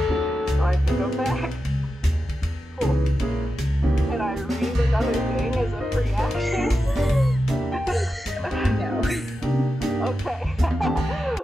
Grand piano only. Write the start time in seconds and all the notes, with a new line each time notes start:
0.09 F#3 A3 C#4 D#4 F#4
0.86 F#3 B3 C4 E4 G#4
2.81 E3 B3 C#4 D#4 G#4
3.20 G#3 A#3 C#4 E4 G#4
3.82 E3 A#3 C#4 D#4 G4
5.00 A#3 C4 D#4 G4 A#4 C5 D#5
5.17 G4 C5 D#5 G5
5.56 F4 F5
5.80 D#4 A#4 C5 D#5
6.19 D#4 A#4 C5 D#5
6.34 F4 A#4 D5 F5
6.56 A#3 D4 F4 A4
6.73 E4 E5
6.96 D4 G4 A#4 D5
7.48 A#3 D4 E4 G4 E5
7.72 G5
7.88 F5
8.28 D#5
8.50 G#3 C4 D#4 G4
8.89 G#3 C4 D#4 F4
9.42 A#3 D4 D#4 G4
9.80 A#3 D4 D#4 G4
10.61 F5
10.83 A3 C4 D4 G4 A5
11.00 G5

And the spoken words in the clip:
So I can go back. Cool. Can I read another thing as a free action? No. okay.